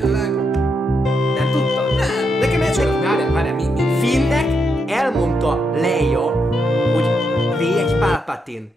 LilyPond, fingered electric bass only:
\new Staff \with { instrumentName = "Fingered electric bass" } { \clef bass \time 4/4 \key c \mixolydian \tempo 4 = 88 c,16 r8 d,16 r16 c,16 c8 c8 r16 c,16 r8 bes,,8 | c,16 r8 d,16 r16 c,16 c8 c,8 c,8 r8 bes,,8~ | bes,,16 r8 c,16 r16 bes,,16 bes,8 bes,8 r16 bes,16 r8 a,,8 | }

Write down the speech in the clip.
Tényleg? Nem tudtad? Nem. Nekem ez, Várjál, várjál, mi, mi, mi, Finnnek elmondta Leia, hogy Ré egy pálpatin.